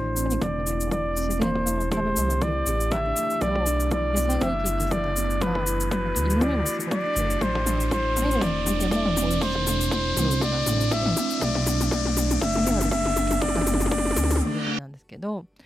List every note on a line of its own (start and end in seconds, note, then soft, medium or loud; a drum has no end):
0.00 0.38 A1 loud
0.00 0.42 C5 medium
0.00 riser medium
0.16 0.29 C4 medium
0.16 cabasa medium
0.30 cabasa medium
0.41 2.13 E1 medium
0.41 0.54 A3 medium
0.41 0.89 D5 loud
0.41 kick loud
0.41 mid tom soft
0.41 cabasa soft
0.67 0.79 E4 medium
0.67 cabasa medium
0.81 cabasa medium
0.91 0.99 E4 medium
0.91 1.39 D5 loud
0.91 kick loud
0.91 mid tom medium
0.91 cabasa soft
1.17 1.29 C4 medium
1.17 cabasa medium
1.31 cabasa medium
1.42 1.49 E3 loud
1.42 1.89 C5 loud
1.42 kick loud
1.42 mid tom medium
1.42 cabasa soft
1.56 kick medium
1.67 1.79 E4 medium
1.67 cabasa medium
1.80 cabasa medium
1.92 2.05 G4 medium
1.92 2.44 C5 loud
1.92 kick loud
1.92 mid tom medium
1.92 cabasa soft
2.16 2.63 C2 medium
2.16 2.30 A3 medium
2.16 cabasa loud
2.30 cabasa medium
2.41 2.54 E4 medium
2.41 2.93 D5 loud
2.41 kick loud
2.41 mid tom medium
2.41 cabasa soft
2.66 3.13 A1 medium
2.66 2.79 G4 medium
2.66 cabasa medium
2.80 cabasa medium
2.91 3.05 G4 medium
2.91 3.43 E5 loud
2.91 kick loud
2.91 mid tom medium
2.91 cabasa soft
3.06 3.16 D4 medium
3.16 3.30 A3 medium
3.16 cabasa medium
3.30 cabasa medium
3.41 4.38 B1 medium
3.41 3.55 A3 medium
3.41 3.92 D5 loud
3.41 kick loud
3.41 mid tom medium
3.41 cabasa soft
3.55 kick medium
3.66 3.80 D4 loud
3.66 cabasa medium
3.80 cabasa medium
3.91 3.99 E4 medium
3.91 4.44 D5 loud
3.91 kick loud
3.91 mid tom medium
3.91 cabasa soft
4.16 4.29 B3 medium
4.16 cabasa loud
4.30 cabasa medium
4.41 6.13 F#1 medium
4.41 4.54 A3 medium
4.41 4.94 E5 loud
4.41 kick loud
4.41 mid tom medium
4.41 cabasa soft
4.66 4.79 E4 medium
4.66 cabasa medium
4.80 cabasa medium
4.91 4.99 E4 medium
4.91 5.44 D5 loud
4.91 kick loud
4.91 mid tom medium
4.91 cabasa soft
5.16 5.29 B3 medium
5.16 cabasa medium
5.30 cabasa medium
5.41 5.49 E3 loud
5.41 5.91 B4 loud
5.41 kick loud
5.41 mid tom medium
5.41 cabasa soft
5.55 kick medium
5.66 5.79 E4 medium
5.66 cabasa medium
5.80 cabasa medium
5.91 6.05 F#4 medium
5.91 6.44 B4 medium
5.91 kick loud
5.91 mid tom medium
5.91 cabasa soft
6.16 6.63 D2 loud
6.16 6.30 A3 medium
6.16 cabasa loud
6.30 cabasa medium
6.41 6.54 E4 medium
6.41 6.78 D5 loud
6.41 kick loud
6.41 mid tom medium
6.41 cabasa soft
6.66 6.79 F#4 medium
6.66 cabasa medium
6.80 cabasa medium
6.91 7.05 F#4 medium
6.91 7.44 D5 loud
6.91 kick loud
6.91 mid tom medium
6.91 cabasa soft
7.06 7.16 D4 medium
7.16 7.37 F#1 loud
7.16 7.30 A3 medium
7.16 cabasa medium
7.30 cabasa medium
7.41 8.38 A1 loud
7.41 7.55 A3 medium
7.41 7.92 C5 medium
7.41 kick loud
7.41 mid tom medium
7.41 cabasa soft
7.55 kick medium
7.66 7.80 D4 medium
7.66 mid tom medium
7.66 cabasa loud
7.80 cabasa medium
7.91 7.99 E4 medium
7.91 8.44 C5 loud
7.91 kick loud
7.91 mid tom medium
7.91 cabasa soft
8.17 8.29 C4 medium
8.17 mid tom medium
8.17 cabasa medium
8.31 cabasa medium
8.41 10.13 E1 medium
8.41 8.55 A3 medium
8.41 8.92 D5 loud
8.41 kick loud
8.41 mid tom medium
8.41 cabasa soft
8.66 8.80 D4 medium
8.66 mid tom medium
8.66 cabasa medium
8.80 cabasa medium
8.91 8.99 E4 medium
8.91 9.44 D5 loud
8.91 kick loud
8.91 mid tom medium
8.91 cabasa soft
9.05 mid tom medium
9.16 9.29 C4 medium
9.16 mid tom medium
9.16 cabasa medium
9.31 cabasa medium
9.41 9.55 A3 medium
9.41 9.92 C5 medium
9.41 kick loud
9.41 mid tom medium
9.41 cabasa soft
9.55 kick medium
9.66 9.80 D4 medium
9.66 mid tom medium
9.66 cabasa medium
9.81 cabasa medium
9.91 9.99 E4 medium
9.91 10.44 C5 medium
9.91 kick loud
9.91 mid tom medium
9.91 cabasa soft
10.16 10.63 C2 loud
10.16 10.29 C4 medium
10.16 mid tom medium
10.16 cabasa medium
10.31 cabasa soft
10.41 10.55 A3 medium
10.41 10.94 D5 loud
10.41 kick loud
10.41 mid tom medium
10.41 cabasa soft
10.66 11.13 A1 medium
10.66 10.80 D4 medium
10.66 mid tom medium
10.66 cabasa medium
10.81 cabasa medium
10.91 10.99 E4 medium
10.91 11.44 E5 loud
10.91 kick loud
10.91 mid tom medium
10.91 cabasa soft
11.06 mid tom medium
11.17 11.29 C4 medium
11.17 mid tom medium
11.17 cabasa medium
11.30 cabasa medium
11.41 12.38 B1 medium
11.41 11.55 A3 medium
11.41 11.92 D5 loud
11.41 kick loud
11.41 mid tom medium
11.41 cabasa soft
11.55 kick medium
11.55 mid tom medium
11.67 11.80 D4 loud
11.67 mid tom loud
11.67 cabasa medium
11.81 mid tom medium
11.81 cabasa medium
11.91 12.05 A3 medium
11.91 12.39 D5 medium
11.91 kick loud
11.91 mid tom medium
11.91 cabasa soft
12.05 mid tom medium
12.17 12.30 D4 medium
12.17 mid tom loud
12.17 cabasa medium
12.31 mid tom medium
12.31 cabasa medium
12.41 14.13 F#1 medium
12.41 12.55 A3 medium
12.41 12.88 E5 loud
12.41 kick loud
12.41 mid tom medium
12.41 cabasa soft
12.56 mid tom medium
12.67 12.80 D4 loud
12.67 mid tom medium
12.67 cabasa medium
12.81 mid tom medium
12.81 cabasa medium
12.91 13.05 A3 medium
12.91 13.43 E5 loud
12.91 kick loud
12.91 mid tom loud
12.91 cabasa soft
13.06 mid tom medium
13.16 13.30 D4 loud
13.16 mid tom loud
13.16 cabasa medium
13.31 mid tom medium
13.31 cabasa soft
13.41 13.55 A3 medium
13.41 13.91 D5 loud
13.41 kick loud
13.41 mid tom loud
13.41 cabasa soft
13.48 mid tom medium
13.55 kick medium
13.55 mid tom medium
13.61 mid tom medium
13.67 13.80 A3 medium
13.67 mid tom loud
13.67 cabasa medium
13.74 mid tom medium
13.80 mid tom medium
13.80 cabasa medium
13.86 mid tom medium
13.91 14.05 A3 medium
13.91 14.38 D5 medium
13.91 kick loud
13.91 mid tom loud
13.91 cabasa soft
13.98 mid tom medium
14.05 mid tom medium
14.11 mid tom medium
14.16 14.42 D2 loud
14.16 14.30 A3 medium
14.16 mid tom loud
14.16 cabasa loud
14.24 mid tom loud
14.31 mid tom medium
14.31 cabasa medium
14.36 mid tom loud
14.41 14.55 A3 medium
14.41 reverse cymbal medium
14.67 14.79 A3 medium